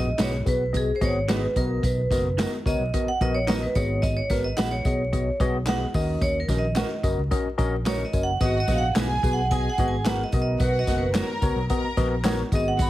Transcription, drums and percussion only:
0.19 snare, clap, closed hi-hat, tambourine
0.46 kick, closed hi-hat, tambourine
0.74 kick, closed hi-hat, tambourine
1.01 kick, snare, closed hi-hat, tambourine
1.28 snare, clap, closed hi-hat, tambourine
1.56 kick, closed hi-hat, tambourine
1.83 kick, closed hi-hat, tambourine
2.11 kick, snare, closed hi-hat, tambourine
2.38 snare, clap, closed hi-hat, tambourine
2.66 kick, closed hi-hat, tambourine
2.94 kick, closed hi-hat
3.21 kick, closed hi-hat
3.48 snare, clap, closed hi-hat, tambourine
3.75 kick, closed hi-hat, tambourine
4.03 kick, closed hi-hat, tambourine
4.30 kick, snare, closed hi-hat, tambourine
4.58 snare, clap, closed hi-hat, tambourine
4.85 kick, closed hi-hat, tambourine
5.13 kick, closed hi-hat
5.40 kick, closed hi-hat, tambourine
5.67 snare, clap, closed hi-hat, tambourine
5.94 kick, open hi-hat, tambourine
6.21 kick, closed hi-hat, tambourine
6.48 kick, snare, closed hi-hat, tambourine
6.76 snare, clap, closed hi-hat, tambourine
7.03 kick, closed hi-hat, tambourine
7.31 kick, closed hi-hat, tambourine
7.58 kick, closed hi-hat, tambourine
7.86 snare, clap, closed hi-hat, tambourine
8.13 kick, closed hi-hat, tambourine
8.41 kick, closed hi-hat, tambourine
8.68 kick, snare, closed hi-hat, tambourine
8.95 snare, clap, closed hi-hat, tambourine
9.23 kick, closed hi-hat, tambourine
9.51 kick, closed hi-hat
9.78 kick, closed hi-hat, tambourine
10.05 snare, clap, closed hi-hat, tambourine
10.32 kick, closed hi-hat, tambourine
10.60 kick, closed hi-hat, tambourine
10.87 kick, snare, closed hi-hat, tambourine
11.14 snare, clap, closed hi-hat, tambourine
11.42 kick, closed hi-hat, tambourine
11.69 kick, closed hi-hat
11.97 kick, snare, closed hi-hat, tambourine
12.24 snare, clap, closed hi-hat, tambourine
12.52 kick, closed hi-hat, tambourine
12.79 kick, closed hi-hat, tambourine

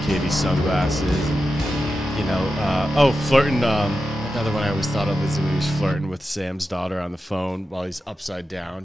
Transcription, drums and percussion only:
0.08 snare
0.32 high tom
0.57 mid tom
0.82 floor tom
1.08 kick, snare
1.60 kick, crash

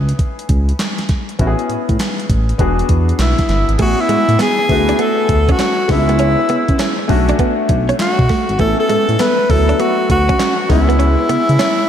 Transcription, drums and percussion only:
0.09 closed hi-hat
0.19 kick, closed hi-hat
0.39 closed hi-hat
0.49 kick, closed hi-hat
0.69 closed hi-hat
0.79 snare, clap, closed hi-hat
0.98 snare, closed hi-hat
1.09 kick, snare, closed hi-hat
1.29 closed hi-hat
1.39 kick, closed hi-hat
1.59 closed hi-hat
1.70 closed hi-hat
1.89 kick, closed hi-hat
1.99 snare, clap, closed hi-hat
2.20 closed hi-hat
2.30 kick, closed hi-hat
2.49 closed hi-hat
2.59 kick, closed hi-hat
2.79 closed hi-hat
2.89 kick, closed hi-hat
3.09 closed hi-hat
3.19 snare, clap, closed hi-hat
3.39 kick, snare, closed hi-hat
3.49 snare, closed hi-hat
3.69 closed hi-hat
3.79 kick, closed hi-hat, crash
4.09 closed hi-hat
4.29 closed hi-hat
4.39 snare, clap, closed hi-hat
4.69 kick, open hi-hat
4.89 closed hi-hat
4.99 closed hi-hat
5.29 kick, closed hi-hat
5.49 kick, closed hi-hat
5.59 snare, clap, closed hi-hat
5.89 kick, snare, open hi-hat
6.09 closed hi-hat
6.19 closed hi-hat
6.49 closed hi-hat
6.68 kick, closed hi-hat
6.79 snare, clap, closed hi-hat
7.09 kick, open hi-hat
7.29 closed hi-hat
7.39 kick, closed hi-hat
7.69 kick, closed hi-hat
7.89 closed hi-hat
7.99 snare, clap, closed hi-hat
8.19 kick
8.29 kick, snare, open hi-hat
8.49 closed hi-hat
8.59 kick, closed hi-hat
8.89 closed hi-hat
9.09 closed hi-hat
9.19 snare, clap, closed hi-hat
9.50 kick, open hi-hat
9.69 closed hi-hat
9.80 closed hi-hat
10.10 kick, closed hi-hat
10.29 kick, closed hi-hat
10.40 snare, clap, closed hi-hat
10.70 kick, snare, open hi-hat
10.90 closed hi-hat
11.00 closed hi-hat
11.29 closed hi-hat
11.49 closed hi-hat
11.59 snare, clap, closed hi-hat

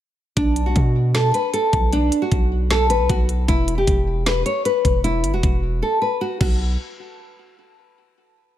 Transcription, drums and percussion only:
0.37 kick, closed hi-hat
0.56 closed hi-hat
0.76 kick, closed hi-hat
1.15 snare, closed hi-hat
1.34 closed hi-hat
1.54 closed hi-hat
1.73 kick, closed hi-hat
1.93 closed hi-hat
2.12 closed hi-hat
2.32 kick, closed hi-hat
2.71 snare, closed hi-hat
2.90 closed hi-hat
3.10 kick, closed hi-hat
3.29 closed hi-hat
3.48 kick, closed hi-hat
3.68 closed hi-hat
3.87 kick, closed hi-hat
4.26 snare, closed hi-hat
4.46 closed hi-hat
4.65 closed hi-hat
4.85 kick, closed hi-hat
5.04 closed hi-hat
5.24 closed hi-hat
5.43 kick, closed hi-hat
6.41 kick, crash

